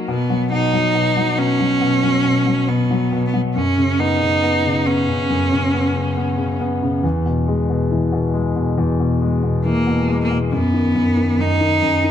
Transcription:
Already playing: F#3
0.08 B2 B3
0.30 F#3
0.52 B2 D#4
0.73 F#3
0.94 B2
1.17 F#3
1.38 B2 C#4
1.60 F#3
1.81 B2
2.03 F#3
2.25 B2
2.46 F#3
2.68 B2 B3
2.90 F#3
3.12 B2
3.27 B3
3.34 F#3
3.56 F#2 C#4
3.77 C#3
3.99 B3 D#4
4.21 C#3
4.43 B3
4.65 C#3
4.87 B3 C#4
5.08 C#3
5.30 F#2
5.52 C#3
5.74 B3
5.95 C#3
6.17 B3
6.38 C#3
6.61 B3
6.83 C#3
7.03 E2
7.26 B2
7.48 G#3
7.70 B2
7.91 E3
8.12 B2
8.34 G#3
8.56 B2
8.78 E2
9.00 B2
9.22 G#3
9.43 B2
9.65 E3 A#3
9.87 B2
10.08 G#3
10.24 A#3
10.30 B2
10.52 F#2 B3
10.73 D#3
10.95 F#2
11.17 D#3
11.39 F#2 D#4
11.61 D#3
11.82 F#2
12.04 D#3

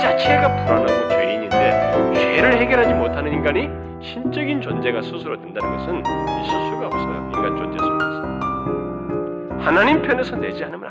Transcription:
Already playing: E3 C4 E4
0.05 C5 E5
0.25 G1 B4 F#5
0.67 G3 B3 E4 E5
0.77 C5
0.88 B4 D5
1.10 B4 E5
1.51 A1 C5 F#5
1.71 E5
1.82 D5
1.93 F#3 C4 E4 A4 C5
2.15 B4 D5
2.38 B1 F#3 B3 A4 B4 D#5
2.72 F#5
2.83 E2 B4 E5
3.32 E3 B3 G4
4.25 B2
4.70 E3 B3 G4
5.60 C2 C6
6.05 D#3 D#4 G4 A#5
6.27 G#5
6.49 D#3 D#4 G4 A#5
6.92 C2 C6
7.34 D#3 D#4 G4 D6
7.79 D#3 D#4 G4 D#6
8.00 F6
8.23 C2
8.41 D6
8.66 F3 D4 G#4
9.09 F3 D4 G#4
9.50 C2
9.92 F3 D4 G#4
10.35 F3 D4 G#4

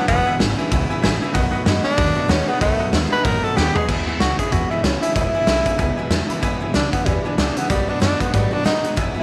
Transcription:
0.07 E1 E2 B2 E3 G#3 B3 E4 B4 E5 G#5, kick, open hi-hat
0.25 E3 G#3 B3 E4 B4 E5 G#5
0.39 G#1 E2 C#3 E3 G#3 B3 E4 B4 E5 G#5, snare, open hi-hat
0.57 E2 C#3 E3 G#3 B3 E4 B4 E5 G#5, muted upright bass stroke
0.70 C#2 E2 B2 E3 G#3 B3 E4 B4 E5 G#5, kick, open hi-hat
0.89 E3 G#3 B3 E4 B4 E5 G#5, muted upright bass stroke
1.02 A1 E2 C#3 E3 G#3 B3 E4 B4 E5 G#5, snare, open hi-hat
1.21 E2 C#3 E3 G#3 B3 E4 B4 E5 G#5
1.33 B1 B2 D#3 F#3 A3 B3 F#4 B4 D#5 F#5, kick, open hi-hat
1.51 B3 F#4 B4 D#5 F#5, muted upright bass stroke
1.55 A3
1.65 F#2 B2 D#3 G#3 A3 B3 F#4 B4 D#5 F#5, snare, open hi-hat
1.84 B2 G#3 A3 B3 D4 F#4 B4 D#5 F#5, muted upright bass stroke
1.97 D#2 B2 D#3 F#3 A3 B3 F#4 B4 D#5 F#5, kick, open hi-hat
2.15 A3 B3 F#4 B4 D#5 F#5
2.28 D#2 B2 D#3 G#3 A3 B3 C#4 F#4 B4 D#5 F#5, snare, open hi-hat
2.47 B2 G#3 A3 B3 F#4 B4 D#5 F#5
2.61 B1 B2 D#3 F#3 A3 B3 F#4 B4 D#5 F#5, kick, open hi-hat
2.79 A3 B3 F#4 B4 D#5 F#5, muted upright bass stroke
2.92 D#2 B2 D#3 G#3 A3 B3 F#4 B4 D#5 F#5, snare, open hi-hat
3.11 B2 G#3 A3 B3 F#4 B4 D#5 F#5, muted upright bass stroke
3.24 A1 B2 D#3 F#3 A3 B3 F#4 A#4 B4 D#5 F#5, kick, open hi-hat
3.42 A3 B3 F#4 A4 B4 D#5 F#5, muted upright bass stroke
3.56 D#2 B2 D#3 G#3 A3 B3 F#4 G4 B4 D#5 F#5, snare
3.74 B2 G#3 A3 B3 F#4 G#4 B4 D#5 F#5, floor tom
3.87 E1 E2 B2 E3 G#3 B3 E4 B4 E5 G#5, kick, crash
4.07 A1 E2 B2 E3 G#3 B3 E4 B4 E5 G#5
4.19 C#2 E2 B2 C#3 E3 G#3 B3 E4 F#4 B4 E5 G#5, snare, closed hi-hat
4.37 E2 C#3 E3 G#3 B3 E4 G#4 B4 E5 G#5, kick, closed hi-hat
4.51 E2 B2 E3 G#3 B3 E4 F#4 B4 E5 G#5, kick, closed hi-hat
4.69 E2 B2 E3 G#3 B3 E4 B4 E5 G#5
4.83 C#2 E2 B2 C#3 E3 G#3 B3 C#4 E4 B4 E5 G#5, snare, closed hi-hat
5.01 E2 C#3 E3 G#3 B3 E4 B4 E5 G#5, closed hi-hat
5.14 E1 E2 B2 E3 G#3 B3 E4 B4 E5 G#5, kick, closed hi-hat
5.33 E2 B2 E3 G#3 B3 E4 B4 E5 G#5
5.47 B1 E2 B2 C#3 E3 G#3 B3 E4 B4 E5 G#5, snare, closed hi-hat
5.66 E2 C#3 E3 G#3 B3 E4 B4 E5 G#5, kick, closed hi-hat
5.78 C#2 E2 B2 E3 G#3 B3 E4 B4 E5 G#5, kick, closed hi-hat
5.96 E2 B2 E3 G#3 B3 E4 B4 E5 G#5
6.09 E2 B2 C#3 E3 G#3 B3 E4 B4 E5 G#5, snare, closed hi-hat
6.28 E2 C#3 E3 G#3 B3 E4 B4 E5 B5, muted upright bass stroke, closed hi-hat
6.42 E1 E2 B2 E3 G#3 B3 E4 B4 E5 G#5, kick, closed hi-hat
6.60 A1 E2 B2 E3 G#3 B3 E4 B4 E5 G#5
6.73 C#2 E2 B2 C#3 E3 G#3 B3 D4 E4 B4 E5 G#5, snare, closed hi-hat
6.92 E2 C#3 E3 G#3 B3 E4 B4 E5 G#5, kick, closed hi-hat
7.06 E2 B2 E3 G3 G#3 B3 E4 B4 E5 G#5, kick, closed hi-hat
7.24 E2 B2 E3 G#3 B3 D4 E4 B4 E5 G#5, muted upright bass stroke
7.37 C#2 E2 B2 C#3 E3 G#3 B3 D4 E4 B4 E5 G#5, snare, closed hi-hat
7.56 E2 C#3 E3 G#3 B3 E4 B4 E5 G#5, closed hi-hat
7.69 B1 B2 D#3 F#3 G3 A3 B3 F#4 B4 D#5 F#5, kick, closed hi-hat
7.87 B2 F#3 A3 B3 D4 F#4 B4 D#5 F#5, muted upright bass stroke
8.00 F#2 B2 D#3 G#3 A3 B3 D4 F#4 B4 D#5 F#5, snare, closed hi-hat
8.20 B2 G#3 A3 B3 F#4 B4 D#5 F#5, kick, closed hi-hat
8.33 G#2 B2 D#3 F#3 G3 A3 B3 F#4 B4 D#5 F#5, kick, closed hi-hat
8.51 B2 F#3 A3 B3 D4 F#4 B4 D#5 F#5, muted upright bass stroke
8.64 B2 D#3 G#3 A3 B3 D#4 F#4 B4 D#5 F#5, snare, closed hi-hat
8.82 B2 G#3 A3 B3 F#4 B4 D#5 F#5, muted upright bass stroke, closed hi-hat
8.96 E1 E2 B2 E3 G#3 B3 E4 B4 E5 G#5, kick, closed hi-hat
9.14 A1 E2 B2 E3 G#3 B3 E4 B4 E5 G#5
9.19 E4

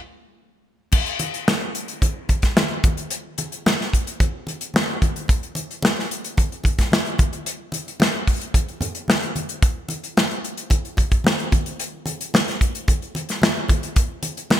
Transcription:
0.92 kick, crash, muted conga
1.06 closed hi-hat
1.19 closed hi-hat, muted conga
1.34 closed hi-hat
1.48 snare, high conga
1.75 closed hi-hat
1.88 closed hi-hat
2.02 kick, closed hi-hat, muted conga
2.29 kick, closed hi-hat, muted conga
2.42 kick, snare, closed hi-hat
2.57 snare, high conga
2.84 kick, closed hi-hat, high conga
2.97 closed hi-hat
3.10 closed hi-hat
3.38 closed hi-hat, muted conga
3.52 closed hi-hat
3.66 snare, high conga
3.81 snare
3.93 kick, closed hi-hat
4.07 closed hi-hat
4.20 kick, closed hi-hat, muted conga
4.47 closed hi-hat, muted conga
4.61 closed hi-hat
4.74 snare, high conga
5.02 kick, closed hi-hat, high conga
5.16 closed hi-hat
5.28 kick, closed hi-hat, muted conga
5.43 closed hi-hat
5.55 closed hi-hat, muted conga
5.71 closed hi-hat
5.82 snare, high conga
5.99 snare
6.11 closed hi-hat
6.24 closed hi-hat
6.37 kick, closed hi-hat, muted conga
6.52 closed hi-hat
6.64 kick, closed hi-hat, muted conga
6.78 kick, snare, closed hi-hat
6.92 snare, high conga
7.06 closed hi-hat
7.19 kick, closed hi-hat, high conga
7.33 closed hi-hat
7.46 closed hi-hat
7.72 closed hi-hat, muted conga
7.88 closed hi-hat
8.00 snare, high conga
8.27 kick, open hi-hat
8.41 closed hi-hat
8.54 kick, closed hi-hat, muted conga
8.68 closed hi-hat
8.81 closed hi-hat, muted conga, low conga
8.95 closed hi-hat
9.08 snare, high conga
9.22 closed hi-hat
9.36 closed hi-hat, high conga
9.49 closed hi-hat
9.62 kick, closed hi-hat
9.89 closed hi-hat, muted conga
10.04 closed hi-hat
10.17 snare, high conga
10.31 closed hi-hat
10.44 closed hi-hat
10.57 closed hi-hat
10.70 kick, closed hi-hat, muted conga
10.85 closed hi-hat
10.97 kick, closed hi-hat, muted conga
11.11 kick, closed hi-hat
11.24 snare, high conga
11.39 closed hi-hat
11.52 kick, closed hi-hat, high conga
11.66 closed hi-hat
11.80 closed hi-hat
12.06 closed hi-hat, muted conga
12.21 closed hi-hat
12.34 snare, high conga
12.48 snare, closed hi-hat
12.61 kick, closed hi-hat
12.75 closed hi-hat
12.88 kick, closed hi-hat, muted conga
13.02 closed hi-hat
13.15 closed hi-hat, muted conga
13.29 snare, closed hi-hat
13.42 snare, high conga
13.68 kick, closed hi-hat, high conga
13.83 closed hi-hat
13.96 kick, closed hi-hat
14.23 closed hi-hat, muted conga
14.37 closed hi-hat
14.50 snare, high conga

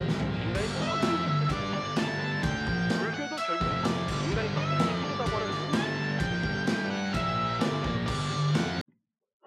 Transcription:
0.07 G1 G2 D3 G3, snare
0.20 floor tom, mid tom
0.31 A#1 A#2 F3 A#3
0.54 G1 G2 D3 G3, kick, crash
0.78 G1 G2 D3 E5
1.01 F2 F3 C4 F4, snare, ride bell
1.25 G1 G2 D3
1.49 G2 G3 D4 G4 D5, kick, ride bell
1.72 G1 G2 D3 D5
1.96 G1 G2 D3 G3 A5, snare, ride bell
2.21 A5
2.43 D2 D3 A3 D4 G5, kick, ride bell
2.66 A#1 A#2 F3 A#3, kick
2.90 snare, ride bell
3.14 F#5
3.37 E5, ride bell
3.61 F1 F2 C3 F3, kick, snare
3.84 D5, snare, ride bell
4.08 G1 G2 D3 G3, kick, crash
4.32 G1 G2 D3 G3, kick
4.55 G1 G2 D3 E5
4.79 F2 F3 C4 F4, snare, ride bell
5.02 G1 G2 D3 D5
5.26 G2 G3 D4 G4, kick, ride bell
5.49 G1 G2 D3, snare
5.73 G1 G2 D3 G3 A5, snare, ride bell
6.19 A#1 A#2 F3 A#3 G5, kick, ride bell
6.43 G1 G2 D3 G3, kick
6.66 G2 G3 D4 G4, snare, ride bell
6.91 F#5
7.13 A#1 A#2 F3 A#3 E5, kick, ride bell
7.60 G1 G2 D3 G3 D5, snare, ride bell
7.84 A#1 A#2 F3 A#3, kick
8.06 G1 G2 D3 G3 D5, kick, crash
8.31 G1 G2 D3
8.54 F2 F3 C4 F4 F#5, snare, ride bell
8.78 G1

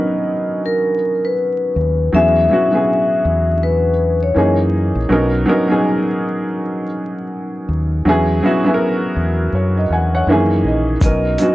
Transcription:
Already playing: F#3 B3 C#4 D#4 A#4 B4 D#5
0.66 A#4
1.25 B4
1.76 D#2
2.12 E2 F#3 B3 C#4 E4 G#4 E5
2.50 F#3 B3 C#4 E4 F#4
2.72 F#3 B3 C#4 E4 G#4
3.25 E2
3.63 B4
4.23 C#5
4.34 F#2 E3 A#3 C#4 D#4 G#4
4.95 A#1
5.09 B1 F#3 B3 C#4 D#4 A#4
5.46 F#3 B3 C#4 D#4 A#4
5.68 F#3 B3 C#4 D#4 G#4
7.69 D#2
8.05 E2 F#3 B3 C#4 E4 G#4
8.43 F#3 B3 C#4 E4 F#4
8.64 F#3 B3 C#4 E4 G#4
8.74 A#4
9.16 E2
9.53 F#2 C#5
9.77 D#5
9.90 E2 F#5 G#5
10.15 C#5 F#5
10.27 F#2 D#3 E3 A#3 C#4 E5
10.32 G#4
10.64 A#1 D#5
11.01 B1 F#3 B3 C#4 D#4 A#4 D#5, kick, closed hi-hat, shaker
11.38 F#3 B3 C#4 D#4 F#4, closed hi-hat, shaker

